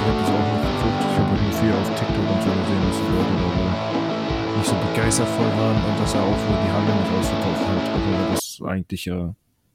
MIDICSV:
0, 0, Header, 1, 3, 480
1, 0, Start_track
1, 0, Tempo, 366300
1, 1783, Time_signature, 4, 2, 24, 8
1, 11003, End_track
2, 0, Start_track
2, 0, Title_t, "Overdriven electric guitar"
2, 0, Program_c, 0, 29
2, 0, Note_on_c, 0, 50, 100
2, 0, Note_on_c, 0, 57, 98
2, 0, Note_on_c, 0, 62, 105
2, 0, Note_on_c, 0, 66, 116
2, 798, Note_off_c, 0, 50, 0
2, 808, Note_off_c, 0, 57, 0
2, 810, Note_off_c, 0, 62, 0
2, 812, Note_on_c, 0, 43, 98
2, 818, Note_off_c, 0, 66, 0
2, 822, Note_on_c, 0, 50, 104
2, 834, Note_on_c, 0, 55, 103
2, 848, Note_on_c, 0, 59, 104
2, 850, Note_on_c, 0, 62, 100
2, 857, Note_on_c, 0, 67, 108
2, 1759, Note_off_c, 0, 50, 0
2, 1763, Note_off_c, 0, 43, 0
2, 1764, Note_on_c, 0, 45, 99
2, 1772, Note_off_c, 0, 55, 0
2, 1778, Note_on_c, 0, 52, 93
2, 1781, Note_off_c, 0, 59, 0
2, 1782, Note_off_c, 0, 62, 0
2, 1786, Note_off_c, 0, 67, 0
2, 1786, Note_on_c, 0, 57, 102
2, 1802, Note_on_c, 0, 61, 97
2, 1803, Note_on_c, 0, 64, 110
2, 2011, Note_off_c, 0, 64, 0
2, 2016, Note_on_c, 0, 64, 77
2, 2040, Note_off_c, 0, 61, 0
2, 2045, Note_on_c, 0, 61, 71
2, 2052, Note_off_c, 0, 57, 0
2, 2058, Note_on_c, 0, 57, 62
2, 2241, Note_off_c, 0, 52, 0
2, 2246, Note_on_c, 0, 52, 71
2, 2265, Note_off_c, 0, 57, 0
2, 2270, Note_on_c, 0, 57, 72
2, 2278, Note_off_c, 0, 64, 0
2, 2279, Note_off_c, 0, 61, 0
2, 2284, Note_on_c, 0, 61, 80
2, 2284, Note_on_c, 0, 64, 86
2, 2491, Note_off_c, 0, 64, 0
2, 2497, Note_off_c, 0, 61, 0
2, 2497, Note_on_c, 0, 64, 74
2, 2503, Note_on_c, 0, 61, 86
2, 2511, Note_off_c, 0, 57, 0
2, 2516, Note_on_c, 0, 57, 69
2, 2518, Note_off_c, 0, 52, 0
2, 2523, Note_on_c, 0, 52, 73
2, 2526, Note_off_c, 0, 45, 0
2, 2531, Note_on_c, 0, 45, 70
2, 2723, Note_off_c, 0, 52, 0
2, 2729, Note_on_c, 0, 52, 81
2, 2748, Note_off_c, 0, 57, 0
2, 2753, Note_on_c, 0, 57, 81
2, 2767, Note_off_c, 0, 61, 0
2, 2767, Note_off_c, 0, 64, 0
2, 2772, Note_on_c, 0, 61, 79
2, 2772, Note_on_c, 0, 64, 89
2, 2955, Note_off_c, 0, 64, 0
2, 2960, Note_on_c, 0, 64, 78
2, 2979, Note_off_c, 0, 61, 0
2, 2984, Note_on_c, 0, 61, 69
2, 2992, Note_off_c, 0, 57, 0
2, 2998, Note_on_c, 0, 57, 62
2, 3208, Note_off_c, 0, 52, 0
2, 3213, Note_on_c, 0, 52, 77
2, 3221, Note_off_c, 0, 57, 0
2, 3226, Note_on_c, 0, 57, 80
2, 3229, Note_off_c, 0, 61, 0
2, 3234, Note_on_c, 0, 61, 81
2, 3247, Note_off_c, 0, 64, 0
2, 3252, Note_on_c, 0, 64, 84
2, 3453, Note_off_c, 0, 64, 0
2, 3458, Note_off_c, 0, 61, 0
2, 3458, Note_on_c, 0, 64, 79
2, 3464, Note_on_c, 0, 61, 75
2, 3468, Note_off_c, 0, 57, 0
2, 3473, Note_on_c, 0, 57, 79
2, 3478, Note_off_c, 0, 52, 0
2, 3483, Note_on_c, 0, 52, 77
2, 3486, Note_off_c, 0, 45, 0
2, 3491, Note_on_c, 0, 45, 69
2, 3685, Note_off_c, 0, 45, 0
2, 3687, Note_off_c, 0, 52, 0
2, 3690, Note_on_c, 0, 45, 103
2, 3692, Note_on_c, 0, 52, 99
2, 3702, Note_off_c, 0, 57, 0
2, 3707, Note_on_c, 0, 57, 109
2, 3713, Note_off_c, 0, 61, 0
2, 3716, Note_off_c, 0, 64, 0
2, 3718, Note_on_c, 0, 61, 114
2, 3721, Note_on_c, 0, 64, 106
2, 3915, Note_off_c, 0, 64, 0
2, 3920, Note_on_c, 0, 64, 78
2, 3932, Note_off_c, 0, 61, 0
2, 3937, Note_on_c, 0, 61, 66
2, 3947, Note_off_c, 0, 57, 0
2, 3952, Note_on_c, 0, 57, 62
2, 4165, Note_off_c, 0, 52, 0
2, 4170, Note_on_c, 0, 52, 75
2, 4175, Note_off_c, 0, 57, 0
2, 4180, Note_on_c, 0, 57, 82
2, 4185, Note_off_c, 0, 61, 0
2, 4191, Note_on_c, 0, 61, 74
2, 4194, Note_off_c, 0, 64, 0
2, 4200, Note_on_c, 0, 64, 85
2, 4401, Note_off_c, 0, 64, 0
2, 4406, Note_on_c, 0, 64, 87
2, 4424, Note_off_c, 0, 61, 0
2, 4426, Note_off_c, 0, 57, 0
2, 4429, Note_on_c, 0, 61, 84
2, 4432, Note_on_c, 0, 57, 79
2, 4436, Note_off_c, 0, 52, 0
2, 4442, Note_on_c, 0, 52, 74
2, 4443, Note_off_c, 0, 45, 0
2, 4448, Note_on_c, 0, 45, 67
2, 4640, Note_off_c, 0, 52, 0
2, 4645, Note_on_c, 0, 52, 77
2, 4648, Note_off_c, 0, 57, 0
2, 4653, Note_on_c, 0, 57, 81
2, 4661, Note_off_c, 0, 61, 0
2, 4667, Note_on_c, 0, 61, 86
2, 4672, Note_off_c, 0, 64, 0
2, 4677, Note_on_c, 0, 64, 84
2, 4878, Note_off_c, 0, 64, 0
2, 4883, Note_on_c, 0, 64, 74
2, 4894, Note_off_c, 0, 61, 0
2, 4899, Note_on_c, 0, 61, 75
2, 4913, Note_off_c, 0, 57, 0
2, 4919, Note_on_c, 0, 57, 63
2, 5121, Note_off_c, 0, 52, 0
2, 5126, Note_on_c, 0, 52, 80
2, 5128, Note_off_c, 0, 57, 0
2, 5133, Note_on_c, 0, 57, 76
2, 5141, Note_off_c, 0, 61, 0
2, 5146, Note_on_c, 0, 61, 84
2, 5156, Note_off_c, 0, 64, 0
2, 5162, Note_on_c, 0, 64, 87
2, 5360, Note_off_c, 0, 64, 0
2, 5362, Note_off_c, 0, 61, 0
2, 5365, Note_on_c, 0, 64, 83
2, 5367, Note_on_c, 0, 61, 85
2, 5378, Note_off_c, 0, 57, 0
2, 5383, Note_on_c, 0, 57, 81
2, 5391, Note_off_c, 0, 52, 0
2, 5396, Note_on_c, 0, 52, 70
2, 5403, Note_off_c, 0, 45, 0
2, 5408, Note_on_c, 0, 45, 68
2, 5582, Note_off_c, 0, 45, 0
2, 5587, Note_on_c, 0, 45, 93
2, 5591, Note_off_c, 0, 52, 0
2, 5596, Note_on_c, 0, 52, 99
2, 5602, Note_off_c, 0, 57, 0
2, 5608, Note_on_c, 0, 57, 94
2, 5619, Note_off_c, 0, 61, 0
2, 5619, Note_off_c, 0, 64, 0
2, 5624, Note_on_c, 0, 64, 105
2, 5625, Note_on_c, 0, 61, 96
2, 5842, Note_off_c, 0, 64, 0
2, 5847, Note_on_c, 0, 64, 72
2, 5859, Note_off_c, 0, 61, 0
2, 5864, Note_on_c, 0, 61, 64
2, 5876, Note_off_c, 0, 57, 0
2, 5881, Note_on_c, 0, 57, 61
2, 6064, Note_off_c, 0, 52, 0
2, 6070, Note_on_c, 0, 52, 78
2, 6081, Note_off_c, 0, 57, 0
2, 6086, Note_on_c, 0, 57, 83
2, 6099, Note_off_c, 0, 61, 0
2, 6104, Note_on_c, 0, 61, 89
2, 6111, Note_off_c, 0, 64, 0
2, 6116, Note_on_c, 0, 64, 84
2, 6318, Note_off_c, 0, 64, 0
2, 6320, Note_off_c, 0, 61, 0
2, 6323, Note_on_c, 0, 64, 82
2, 6325, Note_on_c, 0, 61, 83
2, 6339, Note_off_c, 0, 57, 0
2, 6345, Note_off_c, 0, 52, 0
2, 6345, Note_on_c, 0, 57, 71
2, 6350, Note_on_c, 0, 52, 74
2, 6355, Note_off_c, 0, 45, 0
2, 6360, Note_on_c, 0, 45, 70
2, 6573, Note_off_c, 0, 52, 0
2, 6578, Note_on_c, 0, 52, 82
2, 6579, Note_off_c, 0, 57, 0
2, 6585, Note_on_c, 0, 57, 76
2, 6590, Note_off_c, 0, 61, 0
2, 6595, Note_on_c, 0, 61, 90
2, 6610, Note_off_c, 0, 64, 0
2, 6615, Note_on_c, 0, 64, 91
2, 6818, Note_off_c, 0, 64, 0
2, 6824, Note_on_c, 0, 64, 76
2, 6839, Note_off_c, 0, 61, 0
2, 6844, Note_on_c, 0, 61, 64
2, 6859, Note_off_c, 0, 57, 0
2, 6864, Note_on_c, 0, 57, 61
2, 7060, Note_off_c, 0, 52, 0
2, 7065, Note_on_c, 0, 52, 78
2, 7082, Note_off_c, 0, 57, 0
2, 7085, Note_off_c, 0, 61, 0
2, 7088, Note_on_c, 0, 57, 72
2, 7090, Note_on_c, 0, 61, 85
2, 7097, Note_off_c, 0, 64, 0
2, 7102, Note_on_c, 0, 64, 86
2, 7283, Note_off_c, 0, 64, 0
2, 7288, Note_on_c, 0, 64, 83
2, 7299, Note_off_c, 0, 61, 0
2, 7305, Note_on_c, 0, 61, 78
2, 7313, Note_off_c, 0, 52, 0
2, 7314, Note_off_c, 0, 57, 0
2, 7318, Note_off_c, 0, 45, 0
2, 7318, Note_on_c, 0, 52, 80
2, 7319, Note_on_c, 0, 57, 77
2, 7323, Note_on_c, 0, 45, 69
2, 7555, Note_off_c, 0, 45, 0
2, 7556, Note_off_c, 0, 52, 0
2, 7560, Note_on_c, 0, 45, 88
2, 7561, Note_on_c, 0, 52, 104
2, 7569, Note_off_c, 0, 57, 0
2, 7574, Note_on_c, 0, 57, 103
2, 7579, Note_off_c, 0, 61, 0
2, 7584, Note_on_c, 0, 61, 97
2, 7587, Note_off_c, 0, 64, 0
2, 7593, Note_on_c, 0, 64, 109
2, 7789, Note_off_c, 0, 64, 0
2, 7795, Note_on_c, 0, 64, 67
2, 7814, Note_off_c, 0, 61, 0
2, 7819, Note_on_c, 0, 61, 74
2, 7830, Note_off_c, 0, 57, 0
2, 7835, Note_on_c, 0, 57, 57
2, 8023, Note_off_c, 0, 52, 0
2, 8028, Note_on_c, 0, 52, 73
2, 8039, Note_off_c, 0, 57, 0
2, 8044, Note_on_c, 0, 57, 77
2, 8047, Note_off_c, 0, 61, 0
2, 8052, Note_on_c, 0, 61, 81
2, 8061, Note_off_c, 0, 64, 0
2, 8067, Note_on_c, 0, 64, 89
2, 8274, Note_off_c, 0, 64, 0
2, 8280, Note_on_c, 0, 64, 88
2, 8286, Note_off_c, 0, 61, 0
2, 8291, Note_on_c, 0, 61, 71
2, 8297, Note_off_c, 0, 57, 0
2, 8300, Note_off_c, 0, 52, 0
2, 8302, Note_on_c, 0, 57, 76
2, 8305, Note_on_c, 0, 52, 75
2, 8308, Note_off_c, 0, 45, 0
2, 8313, Note_on_c, 0, 45, 67
2, 8508, Note_off_c, 0, 52, 0
2, 8514, Note_on_c, 0, 52, 74
2, 8521, Note_off_c, 0, 57, 0
2, 8527, Note_off_c, 0, 61, 0
2, 8527, Note_on_c, 0, 57, 80
2, 8532, Note_on_c, 0, 61, 76
2, 8543, Note_off_c, 0, 64, 0
2, 8549, Note_on_c, 0, 64, 89
2, 8752, Note_off_c, 0, 64, 0
2, 8757, Note_on_c, 0, 64, 73
2, 8783, Note_off_c, 0, 61, 0
2, 8788, Note_on_c, 0, 61, 72
2, 8796, Note_off_c, 0, 57, 0
2, 8801, Note_on_c, 0, 57, 58
2, 8994, Note_off_c, 0, 52, 0
2, 8997, Note_off_c, 0, 57, 0
2, 9000, Note_on_c, 0, 52, 79
2, 9003, Note_on_c, 0, 57, 84
2, 9015, Note_off_c, 0, 61, 0
2, 9021, Note_on_c, 0, 61, 84
2, 9025, Note_off_c, 0, 64, 0
2, 9030, Note_on_c, 0, 64, 80
2, 9226, Note_off_c, 0, 64, 0
2, 9232, Note_on_c, 0, 64, 87
2, 9234, Note_off_c, 0, 61, 0
2, 9239, Note_on_c, 0, 61, 85
2, 9242, Note_off_c, 0, 57, 0
2, 9247, Note_on_c, 0, 57, 70
2, 9253, Note_off_c, 0, 52, 0
2, 9258, Note_on_c, 0, 52, 74
2, 9267, Note_off_c, 0, 45, 0
2, 9272, Note_on_c, 0, 45, 69
2, 9449, Note_off_c, 0, 45, 0
2, 9455, Note_on_c, 0, 45, 95
2, 9456, Note_off_c, 0, 52, 0
2, 9461, Note_on_c, 0, 52, 101
2, 9478, Note_off_c, 0, 57, 0
2, 9478, Note_off_c, 0, 61, 0
2, 9483, Note_on_c, 0, 57, 90
2, 9483, Note_on_c, 0, 61, 99
2, 9493, Note_off_c, 0, 64, 0
2, 9499, Note_on_c, 0, 64, 103
2, 9681, Note_off_c, 0, 64, 0
2, 9686, Note_on_c, 0, 64, 68
2, 9697, Note_off_c, 0, 61, 0
2, 9702, Note_on_c, 0, 61, 68
2, 9720, Note_off_c, 0, 57, 0
2, 9725, Note_on_c, 0, 57, 66
2, 9921, Note_off_c, 0, 52, 0
2, 9926, Note_on_c, 0, 52, 76
2, 9933, Note_off_c, 0, 57, 0
2, 9938, Note_on_c, 0, 57, 76
2, 9948, Note_off_c, 0, 61, 0
2, 9954, Note_on_c, 0, 61, 88
2, 9957, Note_off_c, 0, 64, 0
2, 9962, Note_on_c, 0, 64, 81
2, 10174, Note_off_c, 0, 64, 0
2, 10179, Note_on_c, 0, 64, 78
2, 10189, Note_off_c, 0, 61, 0
2, 10194, Note_on_c, 0, 61, 76
2, 10195, Note_off_c, 0, 57, 0
2, 10200, Note_on_c, 0, 57, 82
2, 10208, Note_off_c, 0, 52, 0
2, 10213, Note_on_c, 0, 52, 69
2, 10216, Note_off_c, 0, 45, 0
2, 10222, Note_on_c, 0, 45, 70
2, 10406, Note_off_c, 0, 52, 0
2, 10412, Note_on_c, 0, 52, 71
2, 10415, Note_off_c, 0, 57, 0
2, 10421, Note_on_c, 0, 57, 79
2, 10436, Note_off_c, 0, 61, 0
2, 10441, Note_on_c, 0, 61, 81
2, 10442, Note_off_c, 0, 64, 0
2, 10447, Note_on_c, 0, 64, 82
2, 10635, Note_off_c, 0, 64, 0
2, 10640, Note_on_c, 0, 64, 73
2, 10646, Note_off_c, 0, 61, 0
2, 10651, Note_on_c, 0, 61, 65
2, 10672, Note_off_c, 0, 57, 0
2, 10677, Note_on_c, 0, 57, 59
2, 10878, Note_off_c, 0, 52, 0
2, 10883, Note_on_c, 0, 52, 71
2, 10894, Note_off_c, 0, 57, 0
2, 10899, Note_on_c, 0, 57, 80
2, 10906, Note_off_c, 0, 61, 0
2, 10911, Note_on_c, 0, 61, 82
2, 10917, Note_off_c, 0, 64, 0
2, 10922, Note_on_c, 0, 64, 91
2, 11003, Note_off_c, 0, 45, 0
2, 11003, Note_off_c, 0, 52, 0
2, 11003, Note_off_c, 0, 57, 0
2, 11003, Note_off_c, 0, 61, 0
2, 11003, Note_off_c, 0, 64, 0
2, 11003, End_track
3, 0, Start_track
3, 0, Title_t, "Drums"
3, 10, Note_on_c, 9, 38, 33
3, 113, Note_on_c, 9, 36, 87
3, 124, Note_on_c, 9, 46, 74
3, 141, Note_off_c, 9, 38, 0
3, 244, Note_off_c, 9, 36, 0
3, 255, Note_off_c, 9, 46, 0
3, 349, Note_on_c, 9, 46, 90
3, 361, Note_on_c, 9, 38, 119
3, 481, Note_off_c, 9, 46, 0
3, 492, Note_off_c, 9, 38, 0
3, 594, Note_on_c, 9, 46, 69
3, 725, Note_off_c, 9, 46, 0
3, 821, Note_on_c, 9, 46, 89
3, 827, Note_on_c, 9, 36, 119
3, 952, Note_off_c, 9, 46, 0
3, 958, Note_off_c, 9, 36, 0
3, 962, Note_on_c, 9, 38, 33
3, 1060, Note_on_c, 9, 46, 61
3, 1062, Note_on_c, 9, 36, 84
3, 1093, Note_off_c, 9, 38, 0
3, 1191, Note_off_c, 9, 46, 0
3, 1194, Note_off_c, 9, 36, 0
3, 1314, Note_on_c, 9, 38, 69
3, 1445, Note_off_c, 9, 38, 0
3, 1532, Note_on_c, 9, 43, 96
3, 1663, Note_off_c, 9, 43, 0
3, 1771, Note_on_c, 9, 46, 76
3, 1776, Note_on_c, 9, 36, 109
3, 1902, Note_off_c, 9, 46, 0
3, 1907, Note_off_c, 9, 36, 0
3, 2011, Note_on_c, 9, 46, 59
3, 2142, Note_off_c, 9, 46, 0
3, 2251, Note_on_c, 9, 46, 78
3, 2263, Note_on_c, 9, 38, 116
3, 2382, Note_off_c, 9, 46, 0
3, 2394, Note_off_c, 9, 38, 0
3, 2499, Note_on_c, 9, 46, 60
3, 2630, Note_off_c, 9, 46, 0
3, 2740, Note_on_c, 9, 36, 114
3, 2741, Note_on_c, 9, 46, 81
3, 2871, Note_off_c, 9, 36, 0
3, 2873, Note_off_c, 9, 46, 0
3, 2985, Note_on_c, 9, 46, 58
3, 3116, Note_off_c, 9, 46, 0
3, 3222, Note_on_c, 9, 46, 84
3, 3233, Note_on_c, 9, 38, 100
3, 3353, Note_off_c, 9, 46, 0
3, 3364, Note_off_c, 9, 38, 0
3, 3463, Note_on_c, 9, 46, 61
3, 3594, Note_off_c, 9, 46, 0
3, 3703, Note_on_c, 9, 46, 80
3, 3704, Note_on_c, 9, 36, 109
3, 3834, Note_off_c, 9, 46, 0
3, 3835, Note_off_c, 9, 36, 0
3, 3943, Note_on_c, 9, 46, 64
3, 4065, Note_on_c, 9, 36, 82
3, 4074, Note_off_c, 9, 46, 0
3, 4183, Note_on_c, 9, 46, 89
3, 4194, Note_on_c, 9, 38, 115
3, 4196, Note_off_c, 9, 36, 0
3, 4314, Note_off_c, 9, 46, 0
3, 4325, Note_off_c, 9, 38, 0
3, 4427, Note_on_c, 9, 46, 60
3, 4429, Note_on_c, 9, 36, 79
3, 4558, Note_off_c, 9, 46, 0
3, 4560, Note_off_c, 9, 36, 0
3, 4666, Note_on_c, 9, 46, 81
3, 4669, Note_on_c, 9, 36, 113
3, 4797, Note_off_c, 9, 46, 0
3, 4800, Note_off_c, 9, 36, 0
3, 4916, Note_on_c, 9, 46, 56
3, 5048, Note_off_c, 9, 46, 0
3, 5162, Note_on_c, 9, 46, 72
3, 5174, Note_on_c, 9, 38, 106
3, 5293, Note_off_c, 9, 46, 0
3, 5305, Note_off_c, 9, 38, 0
3, 5402, Note_on_c, 9, 46, 57
3, 5533, Note_off_c, 9, 46, 0
3, 5635, Note_on_c, 9, 46, 72
3, 5636, Note_on_c, 9, 36, 109
3, 5766, Note_off_c, 9, 46, 0
3, 5767, Note_off_c, 9, 36, 0
3, 5883, Note_on_c, 9, 46, 57
3, 6014, Note_off_c, 9, 46, 0
3, 6110, Note_on_c, 9, 46, 76
3, 6122, Note_on_c, 9, 38, 114
3, 6241, Note_off_c, 9, 46, 0
3, 6253, Note_off_c, 9, 38, 0
3, 6364, Note_on_c, 9, 46, 62
3, 6496, Note_off_c, 9, 46, 0
3, 6588, Note_on_c, 9, 46, 81
3, 6593, Note_on_c, 9, 36, 116
3, 6719, Note_off_c, 9, 46, 0
3, 6724, Note_off_c, 9, 36, 0
3, 6834, Note_on_c, 9, 46, 57
3, 6965, Note_off_c, 9, 46, 0
3, 7080, Note_on_c, 9, 46, 75
3, 7092, Note_on_c, 9, 38, 110
3, 7211, Note_off_c, 9, 46, 0
3, 7223, Note_off_c, 9, 38, 0
3, 7318, Note_on_c, 9, 46, 61
3, 7449, Note_off_c, 9, 46, 0
3, 7555, Note_on_c, 9, 46, 76
3, 7556, Note_on_c, 9, 36, 114
3, 7686, Note_off_c, 9, 46, 0
3, 7687, Note_off_c, 9, 36, 0
3, 7799, Note_on_c, 9, 46, 63
3, 7919, Note_on_c, 9, 36, 79
3, 7930, Note_off_c, 9, 46, 0
3, 8043, Note_on_c, 9, 46, 86
3, 8050, Note_off_c, 9, 36, 0
3, 8055, Note_on_c, 9, 38, 112
3, 8174, Note_off_c, 9, 46, 0
3, 8186, Note_off_c, 9, 38, 0
3, 8277, Note_on_c, 9, 36, 79
3, 8288, Note_on_c, 9, 46, 61
3, 8408, Note_off_c, 9, 36, 0
3, 8419, Note_off_c, 9, 46, 0
3, 8509, Note_on_c, 9, 46, 82
3, 8514, Note_on_c, 9, 36, 113
3, 8640, Note_off_c, 9, 46, 0
3, 8645, Note_off_c, 9, 36, 0
3, 8756, Note_on_c, 9, 46, 54
3, 8887, Note_off_c, 9, 46, 0
3, 8995, Note_on_c, 9, 46, 76
3, 9007, Note_on_c, 9, 38, 104
3, 9126, Note_off_c, 9, 46, 0
3, 9138, Note_off_c, 9, 38, 0
3, 9245, Note_on_c, 9, 46, 60
3, 9376, Note_off_c, 9, 46, 0
3, 9479, Note_on_c, 9, 36, 105
3, 9488, Note_on_c, 9, 49, 90
3, 9610, Note_off_c, 9, 36, 0
3, 9619, Note_off_c, 9, 49, 0
3, 9722, Note_on_c, 9, 46, 57
3, 9853, Note_off_c, 9, 46, 0
3, 9960, Note_on_c, 9, 46, 79
3, 9972, Note_on_c, 9, 38, 116
3, 10091, Note_off_c, 9, 46, 0
3, 10103, Note_off_c, 9, 38, 0
3, 10204, Note_on_c, 9, 46, 59
3, 10335, Note_off_c, 9, 46, 0
3, 10433, Note_on_c, 9, 36, 117
3, 10442, Note_on_c, 9, 46, 77
3, 10564, Note_off_c, 9, 36, 0
3, 10573, Note_off_c, 9, 46, 0
3, 10674, Note_on_c, 9, 46, 56
3, 10805, Note_off_c, 9, 46, 0
3, 10906, Note_on_c, 9, 46, 72
3, 10918, Note_on_c, 9, 38, 106
3, 11003, Note_off_c, 9, 38, 0
3, 11003, Note_off_c, 9, 46, 0
3, 11003, End_track
0, 0, End_of_file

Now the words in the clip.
Ich habe das auch nicht geguckt. Ich habe halt nur viel auf TikTok und so gesehen, dass die Leute da wohl nicht so begeistert voll waren und dass er auch wohl die Halle nicht ausverkauft hat, obwohl er das eigentlich ja